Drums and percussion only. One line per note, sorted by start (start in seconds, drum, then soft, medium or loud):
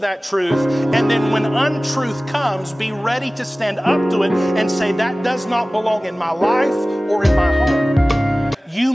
7.24 kick loud
7.24 closed hi-hat medium
7.67 closed hi-hat medium
7.97 kick medium
8.10 cross-stick medium
8.10 closed hi-hat medium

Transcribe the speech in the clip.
that truth, and then when untruth comes, be ready to stand up to it and say, That does not belong in my life or in my home. You